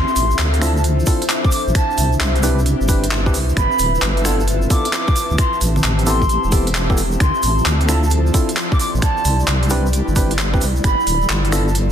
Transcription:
Already playing: ambient pad C4 D4 G4 E5 A5, analog synth pad C4 E4 F4 A4, flute C6
0.08 ambient pad C5, shaker
0.12 wobble bass A1, ambient pad F3, open hi-hat, shaker
0.31 shaker
0.38 wobble bass D2, clap, closed hi-hat, shaker
0.54 closed hi-hat, shaker
0.61 synth stab C4 D4 E4 F4 A4, flute A5, finger snap, open hi-hat, shaker
0.76 flute A5, shaker
0.84 closed hi-hat, shaker
1.00 shaker
1.06 synth stab C4 D4 E4 F4 A4, kick, open hi-hat, shaker
1.22 closed hi-hat, shaker
1.30 clap, closed hi-hat, shaker
1.45 flute D6, kick, shaker
1.51 flute D6, open hi-hat, shaker
1.67 wobble bass A1, shaker
1.75 analog synth pad C4 D4 E4 G4, flute A5, finger snap, kick, closed hi-hat, shaker
1.91 shaker
1.98 wobble bass C2, open hi-hat, shaker
2.04 ambient pad B4
2.12 shaker
2.20 wobble bass C2, clap, closed hi-hat, shaker
2.36 closed hi-hat, shaker
2.43 synth stab C4 D4 E4 G4 B4, open hi-hat, shaker
2.59 shaker
2.66 closed hi-hat, shaker
2.81 wobble bass G1, shaker
2.88 synth stab C4 D4 E4 G4 B4, kick, open hi-hat, shaker
3.04 closed hi-hat, shaker
3.11 clap, closed hi-hat, shaker
3.26 synth stab C4 D4 E4 G4 B4, kick, shaker
3.34 wobble bass C2, open hi-hat, shaker
3.49 shaker
3.57 wobble bass G1, ambient pad F3, analog synth pad F4 A4, flute B5, finger snap, kick, closed hi-hat, shaker
3.71 shaker
3.79 wobble bass D1, open hi-hat, shaker
3.95 shaker
3.99 wobble bass G1, ambient pad A5, clap, closed hi-hat, shaker
4.17 closed hi-hat, shaker
4.25 synth stab B3 D4 E4 F4 A4, flute A5, finger snap, open hi-hat, shaker
4.39 flute A5, shaker
4.48 closed hi-hat, shaker
4.62 shaker
4.70 synth stab B3 D4 E4 F4 A4, flute D6, kick, open hi-hat, shaker
4.85 closed hi-hat, shaker
4.93 clap, closed hi-hat, shaker
5.07 kick, shaker
5.16 open hi-hat, shaker
5.30 wobble bass D2, shaker
5.38 analog synth pad C4 G4 C5, ambient pad G4, flute C6, finger snap, kick, closed hi-hat, shaker
5.53 ambient pad C4, shaker
5.61 wobble bass A1, open hi-hat, shaker
5.76 high conga, shaker
5.83 wobble bass A1, clap, closed hi-hat, shaker
5.99 closed hi-hat, shaker
6.06 synth stab B3 C4 E4 G4 A4, flute C6, open hi-hat, shaker
6.22 kick, shaker
6.29 closed hi-hat, shaker
6.44 wobble bass E1, shaker
6.52 synth stab B3 C4 E4 G4 A4, kick, open hi-hat, shaker
6.67 closed hi-hat, shaker
6.75 clap, closed hi-hat, shaker
6.90 wobble bass E1, synth stab B3 C4 E4 G4 A4, kick, shaker
6.97 open hi-hat, shaker
7.12 shaker
7.20 wobble bass D2, ambient pad F3, analog synth pad C4 E4 F4 A4, flute C6, finger snap, kick, closed hi-hat, shaker
7.33 ambient pad D5, shaker
7.43 wobble bass A1, open hi-hat, shaker
7.58 shaker
7.66 wobble bass D2, clap, closed hi-hat, shaker
7.81 closed hi-hat, shaker
7.89 synth stab C4 D4 E4 F4 A4, flute A5, finger snap, open hi-hat, shaker
7.97 ambient pad C6
8.03 flute A5, shaker
8.10 closed hi-hat, shaker
8.27 shaker
8.34 synth stab C4 D4 E4 F4 A4, kick, open hi-hat, shaker
8.49 closed hi-hat, shaker
8.57 clap, closed hi-hat, shaker
8.72 flute D6, kick, shaker
8.79 flute D6, open hi-hat, shaker
8.94 wobble bass A1, shaker
9.02 analog synth pad G3 D4 G4, ambient pad E4, flute A5, finger snap, kick, closed hi-hat, shaker
9.17 shaker
9.25 wobble bass C2, open hi-hat, shaker
9.40 shaker
9.47 wobble bass C2, clap, closed hi-hat, shaker
9.63 closed hi-hat, shaker
9.70 synth stab C4 D4 E4 G4 B4, open hi-hat, shaker
9.86 shaker
9.93 closed hi-hat, shaker
10.08 wobble bass G1, shaker
10.16 synth stab C4 D4 E4 G4 B4, kick, open hi-hat, shaker
10.31 closed hi-hat, shaker
10.39 clap, closed hi-hat, shaker
10.54 synth stab C4 D4 E4 G4 B4, kick, shaker
10.61 wobble bass C2, open hi-hat, shaker
10.76 shaker
10.84 wobble bass G1, ambient pad F3, analog synth pad F4 A4, flute B5, finger snap, kick, closed hi-hat, shaker
11.00 ambient pad E5, shaker
11.07 wobble bass D1, open hi-hat, shaker
11.22 shaker
11.29 wobble bass G1, ambient pad A5, clap, closed hi-hat, shaker
11.45 closed hi-hat, shaker
11.52 synth stab B3 D4 E4 F4 A4, flute A5, ambient pad B5, finger snap, open hi-hat, shaker
11.68 flute A5, shaker
11.75 closed hi-hat, shaker

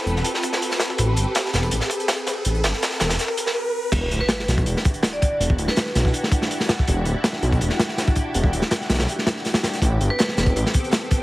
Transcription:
Already playing: string machine C4 G4 A4 B4, riser
0.06 detuned saw bass E1, closed hi-hat
0.16 snare
0.24 closed hi-hat
0.34 snare
0.43 kick, closed hi-hat
0.53 snare
0.62 closed hi-hat, open hi-hat
0.71 snare
0.79 snare, closed hi-hat
0.89 kick, snare
0.98 detuned saw bass A1, kick, closed hi-hat
1.16 detuned saw bass G1, closed hi-hat
1.35 snare, closed hi-hat
1.45 snare
1.53 detuned saw bass E1, snare, closed hi-hat
1.63 kick, closed hi-hat
1.71 detuned saw bass A1, closed hi-hat
1.81 snare
1.90 kick, closed hi-hat
2.00 closed hi-hat
2.08 snare, closed hi-hat
2.17 closed hi-hat
2.27 kick, snare, closed hi-hat
2.36 snare
2.45 detuned saw bass A1, closed hi-hat
2.55 closed hi-hat
2.64 detuned saw bass G1, snare, closed hi-hat
2.73 snare
2.82 snare, closed hi-hat
2.91 snare
3.00 detuned saw bass E1, snare, closed hi-hat
3.09 snare, closed hi-hat
3.19 snare, closed hi-hat
3.28 kick
3.37 closed hi-hat
3.46 snare
3.92 detuned saw bass E1, string machine D4 E4 F#4 G4, kick, closed hi-hat, crash, sub drop
4.11 detuned saw bass D1, closed hi-hat
4.21 vibraphone B4
4.29 vibraphone B4, snare, closed hi-hat
4.39 snare
4.48 detuned saw bass B1, snare, closed hi-hat
4.57 kick, closed hi-hat
4.66 detuned saw bass E1, closed hi-hat
4.77 snare
4.84 kick, closed hi-hat
4.94 closed hi-hat
5.03 snare, closed hi-hat
5.13 vibraphone D5, closed hi-hat
5.22 vibraphone D5, kick, closed hi-hat
5.40 detuned saw bass E1, closed hi-hat
5.50 kick
5.58 detuned saw bass D1, closed hi-hat
5.68 vibraphone B4, snare
5.76 snare, closed hi-hat
5.86 snare
5.95 detuned saw bass B1, snare, closed hi-hat
6.05 kick, snare
6.13 closed hi-hat
6.23 snare
6.32 kick, closed hi-hat
6.42 snare
6.51 closed hi-hat, open hi-hat
6.60 snare
6.69 snare, closed hi-hat
6.78 kick, snare
6.88 detuned saw bass E1, kick, closed hi-hat
7.05 detuned saw bass D1, closed hi-hat
7.24 snare, closed hi-hat
7.33 snare
7.43 detuned saw bass B1, closed hi-hat
7.52 kick, closed hi-hat
7.61 detuned saw bass E1, closed hi-hat
7.70 snare
7.79 snare, closed hi-hat
7.88 snare, closed hi-hat
7.97 snare, closed hi-hat
8.07 kick, closed hi-hat
8.15 kick, closed hi-hat
8.34 detuned saw bass E1, closed hi-hat
8.44 kick
8.53 detuned saw bass D1, closed hi-hat
8.62 snare
8.71 snare, closed hi-hat
8.81 snare
8.90 detuned saw bass B1, snare, closed hi-hat
8.94 snare, closed hi-hat
8.99 snare, closed hi-hat
9.08 closed hi-hat
9.19 snare
9.27 snare, closed hi-hat
9.36 snare
9.45 snare, closed hi-hat, open hi-hat
9.54 snare, closed hi-hat
9.63 snare, closed hi-hat
9.73 snare, closed hi-hat
9.82 detuned saw bass A1, string machine B3 C4 A4, kick, closed hi-hat
10.01 detuned saw bass G1, closed hi-hat
10.10 vibraphone B4
10.19 vibraphone B4, snare, closed hi-hat
10.28 snare
10.37 detuned saw bass E1, vibraphone B4, snare, closed hi-hat
10.46 kick, closed hi-hat
10.56 detuned saw bass A1, closed hi-hat
10.66 snare
10.74 kick, closed hi-hat
10.84 closed hi-hat
10.91 snare, closed hi-hat
11.03 closed hi-hat
11.11 kick, closed hi-hat

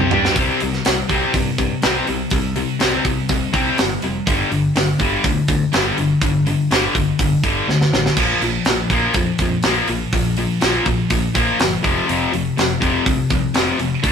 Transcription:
Already playing: distorted electric guitar C3 G3 C4
0.00 mid tom
0.11 picked electric bass G2, distorted electric guitar G3 D4 G4, floor tom
0.25 snare
0.36 picked electric bass C2, distorted electric guitar C3 G3 C4, kick, open hi-hat
0.60 picked electric bass C2, distorted electric guitar C3 G3, open hi-hat
0.73 snare
0.85 picked electric bass C2, distorted electric guitar C3 G3, snare, open hi-hat
1.09 picked electric bass C2, distorted electric guitar C3 G3 C4, kick, open hi-hat
1.34 picked electric bass G2, distorted electric guitar C3 G3, kick, open hi-hat
1.58 picked electric bass G2, distorted electric guitar C3 G3, kick, open hi-hat
1.82 picked electric bass C2, distorted electric guitar C3 G3 C4, snare, open hi-hat
2.07 picked electric bass C2, distorted electric guitar C3 G3, open hi-hat
2.30 picked electric bass C2, distorted electric guitar C3 G3, kick, open hi-hat
2.56 distorted electric guitar C3 G3, open hi-hat
2.79 picked electric bass C2, distorted electric guitar C3 G3 C4, snare, open hi-hat
3.05 picked electric bass C2, distorted electric guitar C3 G3, kick, open hi-hat
3.29 picked electric bass C2, distorted electric guitar C3 G3, kick, open hi-hat
3.53 picked electric bass C2, distorted electric guitar C3 G3 C4, kick, open hi-hat
3.78 picked electric bass G1, distorted electric guitar C3 G3, snare, open hi-hat
4.02 picked electric bass F1, distorted electric guitar C3 G3, open hi-hat
4.27 picked electric bass G1, distorted electric guitar G2 D3 G3, kick, open hi-hat
4.50 picked electric bass G1, distorted electric guitar G2 D3, open hi-hat
4.76 picked electric bass G1, distorted electric guitar G2 D3, snare, open hi-hat
4.99 picked electric bass G1, distorted electric guitar G2 D3 G3, kick, open hi-hat
5.24 picked electric bass D2, distorted electric guitar G2 D3, kick, open hi-hat
5.48 picked electric bass D2, distorted electric guitar G2 D3, kick, open hi-hat
5.73 picked electric bass G1, distorted electric guitar G2 D3 G3, snare, open hi-hat
5.98 picked electric bass G1, distorted electric guitar G2 D3, open hi-hat
6.21 picked electric bass G1, distorted electric guitar G2 D3, kick, open hi-hat
6.47 distorted electric guitar G2 D3, open hi-hat
6.71 picked electric bass G1, distorted electric guitar G2 D3 G3, snare, open hi-hat
6.95 picked electric bass G1, distorted electric guitar G2 D3, kick, open hi-hat
7.19 picked electric bass G1, distorted electric guitar G2 D3, kick, open hi-hat
7.44 picked electric bass G1, distorted electric guitar G2 D3 G3, kick, open hi-hat
7.68 picked electric bass D2, distorted electric guitar G2 D3, snare
7.81 snare
7.92 picked electric bass A1, distorted electric guitar G2 D3, snare
8.06 snare
8.17 picked electric bass A#1, distorted electric guitar A#2 F3 A#3, kick, open hi-hat, crash
8.41 picked electric bass A#1, distorted electric guitar A#2 F3, open hi-hat
8.65 picked electric bass A#1, distorted electric guitar A#2, snare, open hi-hat
8.69 distorted electric guitar F3
8.90 picked electric bass A#1, distorted electric guitar A#2 F3 A#3, kick, open hi-hat
9.14 picked electric bass F2, distorted electric guitar A#2 F3, kick, open hi-hat
9.38 picked electric bass F2, distorted electric guitar A#2 F3, kick, open hi-hat
9.63 picked electric bass A#1, distorted electric guitar A#2 F3 A#3, snare, open hi-hat
9.88 picked electric bass A#1, distorted electric guitar A#2 F3, open hi-hat
10.13 picked electric bass A#1, distorted electric guitar A#2 F3, kick, open hi-hat
10.37 distorted electric guitar A#2 F3, open hi-hat
10.61 picked electric bass A#1, distorted electric guitar A#2 F3 A#3, snare, open hi-hat
10.86 picked electric bass A#1, distorted electric guitar A#2 F3, kick, open hi-hat
11.10 picked electric bass A#1, distorted electric guitar A#2 F3, kick, open hi-hat
11.35 picked electric bass A#1, distorted electric guitar A#2 F3 A#3, kick, open hi-hat
11.59 picked electric bass G1, distorted electric guitar A#2 F3, snare, open hi-hat
11.83 picked electric bass F1, distorted electric guitar F2 C3 F3, kick, open hi-hat
12.07 picked electric bass F1, distorted electric guitar F2 C3 F3, open hi-hat
12.33 picked electric bass F1, distorted electric guitar F2 C3, open hi-hat
12.57 picked electric bass F1, distorted electric guitar F2 C3, snare, open hi-hat
12.80 picked electric bass F1, distorted electric guitar F2 C3 F3, kick, open hi-hat
13.06 picked electric bass C2, distorted electric guitar F2 C3, kick, open hi-hat
13.30 picked electric bass C2, distorted electric guitar F2 C3, kick, open hi-hat
13.54 picked electric bass F1, distorted electric guitar F2 C3 F3, snare, open hi-hat
13.79 picked electric bass F1, distorted electric guitar F2 C3, open hi-hat
14.03 picked electric bass D2, distorted electric guitar D3 A3 D4, kick, open hi-hat

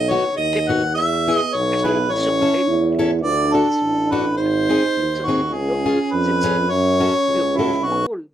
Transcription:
Already playing: tuba B1, harmonica D#5
0.10 steel-string acoustic guitar B3 D#4 F#4, harmonica C#5
0.37 tuba D#2, harmonica D#5
0.68 steel-string acoustic guitar B3 D#4 F#4, harmonica F#5
0.95 tuba E2, euphonium B3, harmonica E5
1.28 steel-string acoustic guitar B3 E4 G#4
1.35 harmonica D#5
1.53 tuba B1, harmonica C#5
1.84 steel-string acoustic guitar B3 E4 G#4, harmonica B4
2.11 tuba A1, euphonium C#4, harmonica C#5
2.42 steel-string acoustic guitar C#4 E4 A4
2.67 tuba E2, euphonium E4
2.99 steel-string acoustic guitar C#4 E4 A4
3.22 tuba D2, euphonium D4, harmonica D5
3.53 steel-string acoustic guitar D4 F#4 A4, harmonica A4
3.81 tuba A1
4.11 steel-string acoustic guitar D4 F#4 A4, harmonica B4
4.37 tuba G#1, euphonium D#4, harmonica C5
4.69 steel-string acoustic guitar C4 D#4 G#4
4.97 tuba D#2
5.26 steel-string acoustic guitar C4 D#4 G#4, harmonica F#4
5.53 tuba C#2, euphonium C#4, harmonica G#4
5.86 steel-string acoustic guitar C#4 F4 G#4
6.12 tuba F2, harmonica B4
6.44 steel-string acoustic guitar C#4 F4 G#4
6.69 tuba F#2, euphonium C#4, harmonica C#5
7.00 steel-string acoustic guitar C#4 F#4 A4
7.28 tuba C#2
7.57 steel-string acoustic guitar C#4 F#4 A4, harmonica E4
7.83 tuba B1, euphonium B3, harmonica F#4

